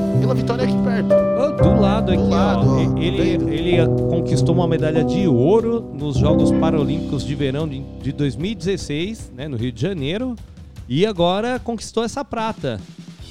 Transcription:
grand piano
Already playing: C2 G2 C3 E3 G3 E5 G5
0.14 C3
0.61 G3
1.10 D5
1.59 C2 C5
2.10 G2
2.62 C3
3.16 E3
3.72 B2
4.31 C3
4.95 B3
6.15 C2
6.21 G2
6.26 E3 C5
6.32 C4
6.38 D4
6.43 C5

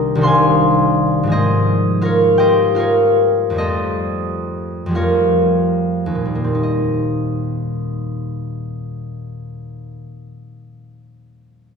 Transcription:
harp
Already playing: C2 D#3 G3 C4 D4 D#4 A#4 D#5 G5 A#5
0.15 C2 D#3 G3
0.21 C4 D4 C5 F5 C6
0.27 G#5
1.23 G#2 F3 G#3
1.30 A#3 C4 G#4 C5 D#5
2.01 F4 A#4 C#5 F5
2.38 G4 C5 D#5 G5
2.75 F4 A#4 F5
2.80 C#5
3.50 F2 F3
3.54 G3 A3 C4
3.58 A4 C5 D#5
4.86 F2 F3
4.90 G3 A3 C4
4.95 F4 A#4 C#5 F5
6.06 D#2
6.15 A#2
6.25 G3
6.35 A#3
6.44 C4
6.55 D#4
6.63 D#5

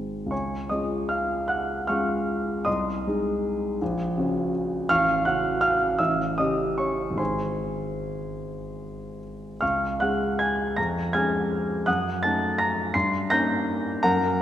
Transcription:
grand piano
Already playing: G#1 G#3 C4 D#4
0.26 C#2
0.31 C#5 G#5 C#6
0.69 G#3 C#4 F4 D#5 D#6
1.09 F5 F6
1.48 F#5 F#6
1.87 G#3 C#4 F4 F5 C#6 F6
2.65 C2 D#5 C6 D#6
3.07 G#3 D#4 G#4
3.82 A#1
4.18 C#3 C#4 F#4
4.89 A1 F5 C#6 F6
5.25 C#3 C#4 F#4 F#5 F#6
5.61 F5 F6
5.99 A1 E5 E6
6.38 C#3 C#4 G4 D#5 D#6
6.78 C#5 C#6
7.11 G#1
7.16 G#3 D#4 G#4 C5 G#5 C6
9.61 C#2 F5 C#6 F6
10.00 G#3 C#4 G#4 F#5 F#6
10.39 G#5 G#6
10.77 F2 A#5 A#6
11.13 G#3 C#4 G#4 G#5 F6 G#6
11.86 F#2 F#5 D#6 F#6
12.23 A3 C#4 D#4 A5 A6
12.58 A#5 A#6
12.94 G2 C6 C7
13.30 A#3 C#4 D#4 A#5 G6 A#6
14.03 F#2 A#4 F#5 A#5

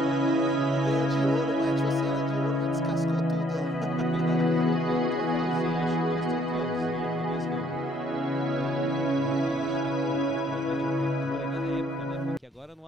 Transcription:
ambient pad
Already playing: C#3 C#4 E4 B4 D#5
2.34 E3
2.74 B3
3.03 F#4
3.58 G#4
6.94 C#3
7.13 E4
7.38 C#4
7.56 B4
11.56 E3
11.87 F#4 D#5
12.14 B3 G#4

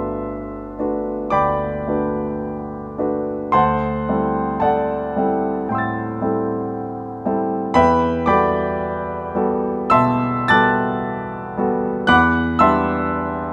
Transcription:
grand piano
Already playing: G1 A3 D4 F#4 B4 E5 A5 C6 E6
0.79 A3 D4 F#4 B4
1.30 D2 D5 G5 B5 D6
1.88 A3 D4 F#4 B4
2.98 A3 D4 F#4 B4
3.52 D2 C5 F#5 A5 C6
4.09 G3 C4 E4 A4
4.60 A4 D5 F#5 A5
5.16 G3 C4 E4 A4
5.69 A2 G5 C6
5.75 E6 A6
6.21 G3 C4 E4 A4
7.25 G3 C4 E4 A4
7.74 E2 B4 E5 G5 B5
8.26 G3 B3 F#4 A4 D5 G5 B5 D6
9.35 G3 B3 F#4 A4
9.90 B2 E5 A5 C6 E6
10.48 G3 B3 F#4 A4 A5 D6 F#6 A6
11.57 G3 B3 F#4 A4
12.07 E2 F#5 B5 D6 F#6
12.59 G3 B3 D4 G4 E5 A5 C6 E6

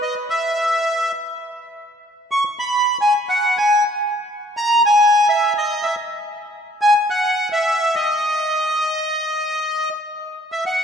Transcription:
bandoneon
0.02 D#5
0.30 E5
2.31 C#6
2.59 B5
3.01 G#5
3.29 F#5
3.58 G#5
4.57 A#5
4.86 G#5
5.29 E5
5.58 D#5
5.83 E5
6.82 G#5
7.10 F#5
7.52 E5
7.95 D#5
10.52 E5
10.66 F#5

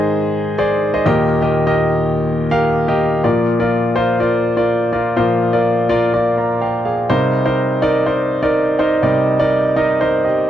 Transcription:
grand piano
Already playing: G#2 D#3 G#4 C5 D#5
0.58 G#4 C5 D5
0.94 G#4 C5 D#5
1.06 D#2 A#2 G4 A#4 D#5
1.42 G4 A#4 D#5
1.67 G4 A#4 D#5
2.51 G4 A#4 F5
2.88 G4 A#4 D#5
3.24 A#2 F3 F4 A#4 D5
3.60 F4 A#4 D5
3.96 F4 A#4 C5
4.20 F4 A#4 D5
4.57 F4 A#4 D5
4.93 F4 A#4 D5
5.16 A#2 F3 F4 A#4 C5
5.53 F4 A#4 D5
5.89 F4 A#4 D5
6.13 F4 A#4 D5
6.38 D5 A#5
6.61 A#4 F5 G5
6.85 G#4 F5
7.09 C3 G3 D#4 A#4 C5
7.45 D#4 A#4 C5
7.82 D#4 A#4 D5
8.06 D#4 A#4 C5
8.43 D#4 A#4 D5
8.79 D#4 A#4 C5
9.02 C3 G3 D#4 A#4 D5
9.39 D#4 A#4 D5
9.76 D#4 A#4 D#5
10.00 D#4 A#4 C5
10.25 G4 D#5

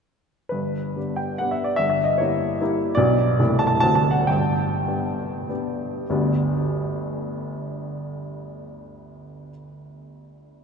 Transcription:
grand piano
0.49 G1 G2 B4
0.96 B3 D4 G4
1.16 G5
1.38 B3 D4 G4 F#5
1.51 E5
1.64 D5
1.76 G1 G2 E5
1.90 E5
2.04 D#5
2.18 A#3 E4 G4 C#5
2.61 A#3 E4 G4
2.95 B1 B2 B3 D4 G4 D5
3.39 C1 C2 A3 E4 G4
3.59 A5
3.67 A5
3.80 D1 D2 C4 D4 F#4 A5
3.95 A5
4.11 F#5
4.27 G1 G2 G5
4.88 B3 D4 G4
5.49 B3 D4 G4
6.10 G1 D2 G3 B3 D4 G4

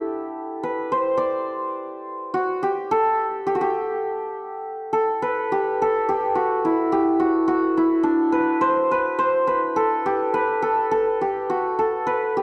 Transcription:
santur
Already playing: D4 E4 G4 A4
0.63 B4
0.92 C5
1.17 D5
2.34 F#4
2.63 G4
2.91 A4
3.47 G4
3.55 F#4
3.61 G4
4.93 A4
5.22 B4
5.52 G4
5.82 A4
6.09 G4
6.35 F#4
6.65 E4
6.92 G4
7.20 F#4
7.48 F#4
7.77 E4
8.03 D4
8.32 B4
8.61 C5
8.91 B4
9.19 C5
9.47 B4
9.76 A4
10.06 G4
10.34 B4
10.62 A4
10.91 A4
11.21 G4
11.50 F#4
11.79 A4
12.07 B4
12.37 G4

